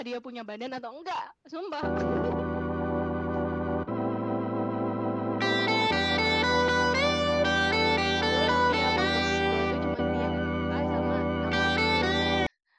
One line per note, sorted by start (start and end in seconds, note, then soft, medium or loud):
1.82 3.83 E2 medium
1.82 3.83 G3 medium
1.82 3.83 B3 medium
1.82 3.83 D4 soft
1.82 3.83 F#4 medium
3.87 5.87 A2 medium
3.87 5.87 G3 medium
3.87 5.87 B3 soft
3.87 5.87 C4 medium
3.87 5.87 E4 medium
5.42 5.65 G4 medium
5.68 5.91 A4 medium
5.90 9.94 E2 medium
5.90 9.94 G3 soft
5.90 9.94 B3 medium
5.90 9.94 D4 soft
5.90 6.18 G4 medium
5.90 9.94 F#5 medium
6.19 6.43 A4 medium
6.44 6.68 B4 medium
6.69 6.94 B4 medium
6.95 7.41 D5 medium
7.45 7.71 G4 medium
7.73 7.95 A4 medium
7.98 8.20 G4 medium
8.23 8.48 A4 medium
8.49 8.73 B4 medium
8.74 8.98 A4 medium
8.98 9.70 G4 medium
9.98 12.47 E2 medium
9.98 12.47 G3 medium
9.98 12.47 B3 medium
9.98 12.47 D4 medium
9.98 12.47 F#5 medium
11.53 11.78 G4 medium
11.78 12.03 A4 medium
12.03 12.41 G4 medium
12.41 12.47 F#4 medium